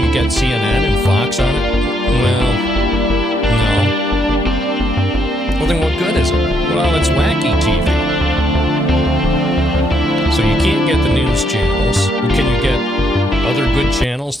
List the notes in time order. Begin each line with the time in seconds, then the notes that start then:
Already playing: D3 F3 A3 C4 E4 E5
0.03 D2
0.20 D2
0.37 G1 G3 A#3 D4 G4
0.71 G1
0.88 G1
1.05 G2
1.39 G1 F4
1.56 G1
1.73 G1
2.07 G1
2.24 G2
2.41 G1 E4
2.75 G1
2.92 G1
3.09 G1
3.44 G1 D4
3.61 G1
3.78 G2
4.12 G1
4.29 G1
4.46 G1 C4
4.80 G1
4.97 G2
5.14 G1
5.48 G1
5.65 G1
5.82 D2 D3 F3 A3 C4 F4 E5
6.16 D2
6.33 D2
6.50 D1
6.84 D2 E4
7.01 D2
7.18 D2
7.53 D2
7.70 D1
7.87 D2 D4
8.21 D2
8.38 D2
8.55 D2 D4
8.89 D2 C4
9.06 D2
9.23 D1
9.57 D2
9.74 D2
9.91 D2 E4
10.26 D2
10.43 D1
10.60 D2
10.94 D2
11.11 D2
11.28 G1 G3 A#3 G4
11.62 G1
11.79 G1
11.96 G2
12.30 G1 F4
12.47 G1
12.64 G1
12.98 G1
13.15 G2
13.32 G1 E4
13.66 G1
13.83 G1
14.00 A1 E3 A3 C4